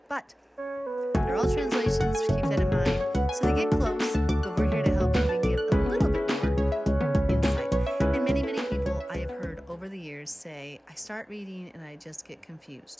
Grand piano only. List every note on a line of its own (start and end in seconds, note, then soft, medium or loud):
1.15 3.39 A3 medium
1.15 3.39 F#4 medium
1.15 3.39 G#5 medium
3.43 5.68 D4 medium
3.43 5.68 F#4 medium
3.43 5.68 A4 medium
5.72 7.96 C#4 medium
5.72 7.96 E4 medium
5.72 7.96 B4 medium
8.00 10.25 C#4 medium
8.00 10.25 E4 medium
8.00 10.25 B4 medium